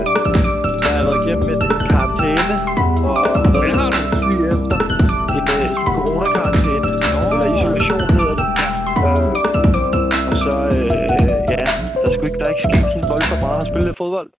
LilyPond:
<<
  \new Staff \with { instrumentName = "Synth pluck" } { \time 4/4 \key e \minor \tempo 4 = 155 d'''8 e'''8 d'''8 e'''8 e'''8. d'''4~ d'''16 | e'''8 fis'''8 d'''8 e'''8 e'''8. c'''16 b''4 | d'''8 e'''8 d'''8 e'''8 e'''8. d'''4~ d'''16 | e'''8 fis'''8 d'''8 e'''8 e'''8. c'''16 b''4 |
d'''8 e'''8 d'''8 e'''8 e'''8. d'''4~ d'''16 | e'''8 fis'''8 d'''8 e'''8 e'''8. c'''16 b''4 | d'''8 e'''8 d'''8 e'''8 e'''8. d'''4~ d'''16 | e''8 fis''8 d''8 e''8 e''8. c''16 b'4 |
d''8 e''8 d''8 e''8 e''8. d''4~ d''16 | }
  \new Staff \with { instrumentName = "Soft synth lead" } { \time 4/4 \key e \minor d''4 d''2. | a''4. g''4. fis''8 e''8 | d''4 c''4 e''4 r4 | a''4. g''4. fis''8 e''8 |
d''4 d''2. | a''4. g''4. fis''8 e''8 | d''4 c''4 e''4 r4 | r1 |
r1 | }
  \new Staff \with { instrumentName = "Glass harmonica" } { \time 4/4 \key e \minor <a g' d''>1 | <g g' e''>1 | <c' e' d''>1 | <g g' e''>1 |
<a g' d''>1 | <g g' e''>1 | <c' e' d''>1 | r1 |
r1 | }
  \new Staff \with { instrumentName = "808-style bass" } { \clef bass \time 4/4 \key e \minor r8 a,,8 r8 d,,8 d,8 d,,8. d,16 d,,8 | e,,8 e,,4 e,,4. e,8. b,,16 | r8 c,4 c,4 c,4 c,8 | e,,8 e,,4 e,,8. b,,16 r8 e,,4 |
r8 a,,8 r8 d,,8 d,8 d,,8. d,16 d,,8 | e,,8 e,,4 e,,4. e,8. b,,16 | r8 c,4 c,4 c,4 c,8 | e,,8 e,,4 e,,8. b,,16 r8 e,,4 |
r8 a,,8 r8 d,,8 d,8 d,,8. d,16 d,,8 | }
  \new DrumStaff \with { instrumentName = "Drums" } \drummode { \time 4/4 hh16 ss16 hh16 <hc bd>16 hh8 hh32 hh32 hh32 hh32 <hc hh>8 hh8 hh8 hho8 | hh16 ss16 hh16 bd16 hh8 hh8 <hc hh>8 hh8 hh8 hh8 | hh16 ss16 hh16 bd16 hh8 hh8 <hc hh>8 <hh ss>8 hh8 hho8 | hh16 ss16 hh16 bd16 hh8 hh8 <hc hh>8 hh8 hh8 hh8 |
hh16 ss16 hh16 <hc bd>16 hh8 hh32 hh32 hh32 hh32 <hc hh>8 hh8 hh8 hho8 | hh16 ss16 hh16 bd16 hh8 hh8 <hc hh>8 hh8 hh8 hh8 | hh16 ss16 hh16 bd16 hh8 hh8 <hc hh>8 <hh ss>8 hh8 hho8 | hh8 hh16 bd16 hh8 hh8 <hc hh>8 hh8 hh8 hh8 |
hh8 hh16 <hc bd>16 hh8 hh32 hh32 hh32 hh32 <hc hh>8 hh8 hh8 hho8 | }
>>